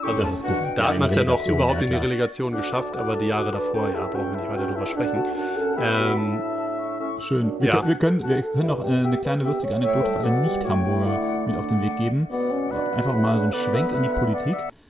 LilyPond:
<<
  \new Staff \with { instrumentName = "Flute" } { \time 3/4 \key d \major \tempo 4 = 148 cis'''8 a''8 fis''8 g''8 fis''8 e''8 | e''4 d''4. r8 | d'''8 a''8 d'''8 a''8 d'''8 a''8 | cis'''8 a''8 cis'''8 a''8 cis'''8 a''8 |
a''4 a''4 b''4 | a''4 a''8 cis'''8 cis'''8 e'''8 | r4 a''4 a''4 | r4 g''4 g''4 |
g''4 fis''4 g''4 | fis''4 fis''4. r8 | \key b \minor fis''4 b''2 | b''2 fis''4 | }
  \new Staff \with { instrumentName = "Oboe" } { \time 3/4 \key d \major g'4 fis'4 g'4 | r4 fis'4 fis'4 | fis''8 d''8 fis''8 d''8 fis''8 d''8 | g''8 e''8 g''8 e''8 g''8 e''8 |
fis''4 fis''4 e''4 | e''2 e''8 r8 | r4 fis''4 fis''4 | r4 e''4 e''4 |
e''4 d''4 cis''4 | d''4 d''4. r8 | \key b \minor d''4 fis''2 | d''8 e''8 fis''8 fis''8 d''8 e''8 | }
  \new Staff \with { instrumentName = "French horn" } { \time 3/4 \key d \major cis'4 d'4 e'4 | fis'2~ fis'8 r16 e'16 | d'8 fis'8 fis'8 a'8 fis'8 b'8 | a'8 g'8 fis'8 e'8 fis'8 e'16 e'16 |
d'8 fis'8 fis'8 a'8 g'8 fis'8 | e'2~ e'8 r8 | d'8 fis'8 fis'8 a'8 fis'8 a'8 | e'8 g'8 g'8 b'8 g'8 cis''8 |
cis''8 a'8 fis'8 g'8 fis'8 e'8 | e'4 d'4. r8 | \key b \minor b8 cis'8 d'8 fis'8 e'8 d'8 | b2~ b8 r8 | }
  \new Staff \with { instrumentName = "Clarinet" } { \time 3/4 \key d \major e'4 d'4 cis'4 | r4 d'4 d'4 | fis'8 d'8 fis'8 d'8 fis'8 d'8 | cis'8 e'8 cis'8 e'8 cis'8 e'8 |
d'4 d'8 cis'8 b4 | d'2 cis'8 r8 | r4 d'4 d'4 | r4 b4 b4 |
a8 g8 fis8 g8 a4 | a4 a4. r8 | \key b \minor r4 d''4 b'4 | b'4 e''4 d''4 | }
  \new Staff \with { instrumentName = "Bassoon" } { \clef bass \time 3/4 \key d \major a,4 b,4 a,4 | d4 r2 | d,2. | cis,2. |
d,4 fis,4 g,4 | a,2 a,8 r8 | fis,4 r2 | g,4 r2 |
a,4 b,4 a,4 | d2~ d8 r8 | \key b \minor b,2 cis4 | d2. | }
>>